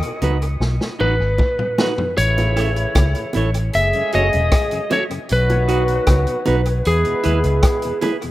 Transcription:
0.00 0.13 B2 medium
0.00 1.34 D#5 loud
0.00 closed hi-hat medium
0.22 0.56 C#2 medium
0.22 0.32 F#3 medium
0.22 0.32 B3 medium
0.22 0.36 D#4 medium
0.22 0.32 D#4 medium
0.22 0.37 F#4 medium
0.22 0.37 B4 medium
0.22 closed hi-hat medium
0.22 low bongo medium
0.42 closed hi-hat medium
0.60 0.78 B1 loud
0.60 snare medium
0.81 0.90 B2 medium
0.81 snare medium
0.99 1.18 A1 medium
0.99 1.10 F#3 medium
0.99 1.10 B3 medium
0.99 1.14 D#4 medium
0.99 1.10 D#4 medium
0.99 1.14 F#4 medium
0.99 2.14 B4 medium
0.99 1.15 B4 medium
0.99 high bongo soft
1.20 1.37 G#1 medium
1.38 kick loud
1.38 high bongo medium
1.59 1.69 B2 medium
1.59 mid tom medium
1.78 1.89 F#3 medium
1.78 1.89 B3 medium
1.78 1.92 D#4 medium
1.78 1.89 D#4 medium
1.78 1.93 F#4 medium
1.78 1.93 B4 medium
1.78 snare medium
1.78 high bongo medium
1.78 low bongo medium
1.98 2.08 B2 soft
1.98 floor tom medium
2.17 2.85 A1 loud
2.17 3.32 C#3 medium
2.17 3.32 E3 medium
2.17 3.32 A3 medium
2.17 3.32 E4 medium
2.17 3.78 C#5 loud
2.17 closed hi-hat loud
2.38 2.47 A2 medium
2.38 closed hi-hat medium
2.38 high bongo medium
2.56 2.67 E3 medium
2.56 2.67 A3 medium
2.56 2.67 C#4 medium
2.56 2.70 E4 medium
2.56 2.71 A4 medium
2.56 2.71 C#5 medium
2.56 cross-stick medium
2.56 closed hi-hat medium
2.76 2.87 A2 medium
2.76 closed hi-hat medium
2.95 3.13 C#2 loud
2.95 kick loud
2.95 cross-stick loud
2.95 closed hi-hat medium
2.95 high bongo medium
3.15 3.26 A2 medium
3.15 closed hi-hat medium
3.33 3.69 A1 medium
3.33 3.45 E3 medium
3.33 3.45 A3 medium
3.33 3.49 E4 medium
3.33 3.49 A4 medium
3.33 3.50 C#5 medium
3.33 closed hi-hat medium
3.33 low bongo medium
3.37 3.46 C#4 medium
3.54 muted clean electric guitar stroke medium
3.54 closed hi-hat medium
3.73 3.91 F#1 loud
3.73 4.88 C#3 medium
3.73 4.88 G#3 medium
3.73 4.88 A3 medium
3.73 4.88 G#4 medium
3.73 4.11 E5 loud
3.73 closed hi-hat medium
3.93 4.03 F#2 medium
3.93 4.03 C#3 medium
3.93 closed hi-hat soft
4.12 4.31 F#1 medium
4.12 4.23 F#3 medium
4.12 4.23 A3 medium
4.12 4.23 C#4 medium
4.12 4.27 F#4 medium
4.12 4.27 A4 medium
4.12 4.28 C#5 medium
4.12 4.94 D#5 loud
4.12 closed hi-hat medium
4.33 4.50 E1 medium
4.33 4.42 F#2 medium
4.33 4.42 C#3 medium
4.33 closed hi-hat soft
4.51 kick loud
4.51 cross-stick loud
4.51 closed hi-hat loud
4.71 4.81 F#2 medium
4.71 4.81 C#3 medium
4.71 closed hi-hat medium
4.90 5.00 F#3 medium
4.90 5.00 A3 medium
4.90 5.00 C#4 medium
4.90 5.04 F#4 medium
4.90 5.05 A4 medium
4.90 5.05 C#5 medium
4.90 5.03 C#5 medium
4.90 closed hi-hat medium
4.90 high bongo medium
4.90 low bongo medium
5.10 5.19 F#2 medium
5.10 5.19 C#3 medium
5.10 closed hi-hat medium
5.29 5.98 B1 loud
5.29 6.44 D#3 medium
5.29 6.44 F#3 medium
5.29 6.44 B3 medium
5.29 6.44 F#4 medium
5.29 6.91 B4 medium
5.29 closed hi-hat medium
5.49 5.58 B2 medium
5.49 closed hi-hat soft
5.49 high bongo medium
5.68 5.78 F#3 medium
5.68 5.78 B3 medium
5.68 5.82 D#4 medium
5.68 5.78 D#4 medium
5.68 5.83 F#4 loud
5.68 5.83 B4 loud
5.68 closed hi-hat medium
5.88 5.97 B2 medium
5.88 closed hi-hat soft
6.07 6.25 C#2 loud
6.07 kick loud
6.07 cross-stick loud
6.07 closed hi-hat medium
6.07 high bongo medium
6.27 6.37 B2 medium
6.27 closed hi-hat medium
6.45 6.81 B1 medium
6.45 6.55 F#3 medium
6.45 6.56 B3 medium
6.45 6.60 D#4 medium
6.45 6.56 D#4 medium
6.45 6.60 F#4 medium
6.45 6.61 B4 medium
6.45 closed hi-hat medium
6.45 low bongo medium
6.65 muted clean electric guitar stroke soft
6.65 closed hi-hat medium
6.84 7.03 E2 loud
6.84 7.99 G#3 medium
6.84 7.99 B3 medium
6.84 7.99 E4 medium
6.84 7.99 G#4 medium
6.84 7.99 B4 medium
6.84 closed hi-hat medium
7.05 7.15 E2 medium
7.05 7.15 B2 medium
7.05 closed hi-hat soft
7.23 7.42 D#2 medium
7.23 7.34 G#3 medium
7.23 7.34 B3 medium
7.23 7.38 E4 loud
7.23 7.34 E4 medium
7.23 7.38 G#4 loud
7.23 7.39 B4 loud
7.23 closed hi-hat medium
7.44 7.61 C#2 loud
7.44 closed hi-hat soft
7.63 kick loud
7.63 cross-stick loud
7.63 closed hi-hat loud
7.82 7.93 E2 medium
7.82 7.93 B2 medium
7.82 closed hi-hat medium
8.01 8.12 G#3 medium
8.01 8.12 B3 medium
8.01 8.16 E4 medium
8.01 8.12 E4 medium
8.01 8.16 G#4 loud
8.01 8.16 B4 medium
8.01 closed hi-hat medium
8.01 high bongo medium
8.01 low bongo medium
8.22 8.30 E2 medium
8.22 8.30 B2 medium
8.22 closed hi-hat medium

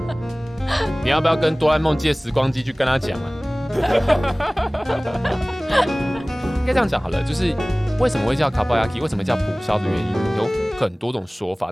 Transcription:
0.00 0.54 A#1 medium
0.00 0.26 F3 medium
0.00 0.26 A#3 medium
0.00 0.27 D#4 medium
0.00 0.27 A4 medium
0.00 0.27 C5 medium
0.20 0.56 A#3 medium
0.29 hi-hat pedal medium
0.29 ride soft
0.46 ride soft
0.57 1.00 F#1 medium
0.57 0.79 C4 medium
0.57 ride soft
0.74 1.05 C#4 medium
0.74 kick soft
0.85 1.01 D#3 medium
0.85 1.01 G#3 medium
0.85 1.01 C#4 medium
0.85 1.01 F#4 medium
0.85 1.01 C5 medium
0.85 hi-hat pedal soft
0.85 ride medium
1.02 1.13 G1 medium
1.02 1.43 D#4 loud
1.02 kick medium
1.02 ride medium
1.13 1.68 A#1 medium
1.31 1.41 F3 medium
1.31 1.41 A#3 medium
1.31 1.42 D#4 medium
1.31 1.42 G#4 medium
1.31 1.42 D#5 medium
1.42 1.51 C4 medium
1.42 hi-hat pedal soft
1.42 ride medium
1.60 2.14 A#3 medium
1.60 ride soft
1.70 2.13 C#2 medium
1.70 ride soft
1.88 1.99 G#3 medium
1.88 1.99 C#4 medium
1.88 1.99 F#4 medium
1.88 1.99 C5 medium
1.88 1.99 F5 medium
2.00 hi-hat pedal soft
2.00 ride medium
2.17 muted upright bass stroke soft
2.29 2.71 A#1 medium
2.29 ride medium
2.57 hi-hat pedal medium
2.57 ride medium
2.75 muted upright bass stroke soft
2.75 ride soft
2.86 3.12 F#1 medium
2.86 ride soft
3.03 3.13 F#3 medium
3.03 3.08 G#3 medium
3.03 3.13 C4 medium
3.03 3.13 F4 medium
3.03 3.13 A#4 medium
3.03 3.13 D#5 medium
3.14 3.41 G1 medium
3.14 3.43 A#3 medium
3.14 hi-hat pedal soft
3.14 ride medium
3.42 3.97 A#1 medium
3.42 3.68 C#4 loud
3.42 ride medium
3.69 3.77 G#3 medium
3.69 hi-hat pedal medium
3.69 ride medium
3.87 4.40 A#3 medium
3.87 snare medium
3.87 ride medium
3.99 4.42 F#1 medium
4.16 4.26 F3 medium
4.16 4.27 A#3 medium
4.16 4.27 D#4 medium
4.16 4.27 G#4 medium
4.16 4.27 C#5 medium
4.28 hi-hat pedal medium
4.28 ride medium
4.46 muted upright bass stroke soft
4.46 ride soft
4.57 4.83 C#2 medium
4.57 ride medium
4.73 kick medium
4.85 5.11 A#1 medium
4.85 5.02 C4 medium
4.85 hi-hat pedal soft
4.85 ride medium
5.03 5.34 A#3 medium
5.03 ride soft
5.13 5.41 B1 medium
5.13 ride medium
5.31 5.62 F#4 loud
5.31 snare soft
5.41 5.69 D#2 medium
5.41 hi-hat pedal medium
5.41 ride medium
5.52 snare soft
5.59 5.87 D#4 medium
5.59 snare soft
5.59 ride soft
5.69 5.97 C#2 medium
5.69 ride medium
5.86 6.24 C#3 medium
5.86 6.24 F#3 medium
5.86 6.24 B3 medium
5.86 6.14 C#4 medium
5.86 6.24 F4 medium
5.86 6.24 A#4 medium
5.86 snare medium
5.86 ride medium
5.98 6.14 B1 medium
5.98 hi-hat pedal medium
6.15 muted upright bass stroke soft
6.26 6.54 D#2 medium
6.26 6.81 B3 medium
6.26 snare soft
6.26 ride medium
6.43 6.54 D#3 medium
6.43 6.54 G#3 medium
6.43 6.54 C#4 medium
6.43 6.54 F#4 medium
6.43 6.54 B4 medium
6.43 kick medium
6.55 6.82 C#2 loud
6.55 hi-hat pedal soft
6.55 ride medium
6.72 6.82 D#3 medium
6.72 6.82 G#3 medium
6.72 6.82 C#4 medium
6.72 6.83 F#4 medium
6.72 6.83 B4 medium
6.72 ride soft
6.83 7.11 B1 medium
6.83 ride medium
7.12 7.40 A#1 medium
7.12 7.33 C#4 medium
7.12 hi-hat pedal medium
7.12 ride medium
7.30 7.59 A#3 medium
7.30 snare soft
7.30 ride soft
7.41 7.68 F#1 medium
7.41 ride medium
7.58 7.68 F3 medium
7.58 7.68 A#3 medium
7.58 7.68 D#4 medium
7.58 7.90 F#4 medium
7.58 7.68 G#4 medium
7.58 7.68 C#5 medium
7.69 7.97 G#1 loud
7.69 hi-hat pedal medium
7.69 ride medium
7.86 8.14 D#4 medium
7.86 snare soft
7.86 ride soft
7.98 8.25 A#1 medium
7.98 ride medium
8.14 8.41 C#4 medium
8.14 snare medium
8.14 ride medium
8.26 8.53 B1 medium
8.26 hi-hat pedal medium
8.43 ride soft
8.54 8.82 D#2 medium
8.54 9.07 B3 medium
8.54 ride medium
8.71 8.82 C#3 medium
8.71 8.82 F#3 medium
8.71 8.82 B3 medium
8.71 8.82 F4 medium
8.71 8.82 A#4 medium
8.82 9.10 F2 medium
8.82 hi-hat pedal medium
8.82 ride medium
9.01 ride soft
9.11 9.39 F#2 medium
9.11 ride medium
9.29 9.59 D#4 loud
9.39 9.67 G#2 medium
9.39 hi-hat pedal medium
9.39 ride medium
9.58 10.16 F#4 loud
9.68 9.96 G2 medium
9.68 ride medium
9.85 9.95 E3 medium
9.85 9.95 A3 medium
9.85 9.96 D4 medium
9.85 9.96 G4 medium
9.85 9.96 B4 medium
9.96 10.24 A2 medium
9.96 hi-hat pedal medium
9.96 ride medium
10.14 10.24 F#3 medium
10.14 10.24 B3 medium
10.14 10.24 E4 medium
10.14 10.45 G4 loud
10.14 10.24 A4 medium
10.14 10.24 C#5 medium
10.14 snare soft
10.14 ride soft
10.25 10.53 F#2 medium
10.25 ride medium
10.42 10.73 A4 loud
10.42 snare soft
10.54 10.70 D2 medium
10.54 hi-hat pedal medium
10.54 ride medium
10.71 10.83 F#4 loud
10.71 muted upright bass stroke soft
10.71 ride soft

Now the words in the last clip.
你要不要跟哆啦 A 梦借时光机去跟他讲啊？应该这样讲好了，就是为什么会叫卡巴亚基，为什么叫蒲烧的原因有很多种说法。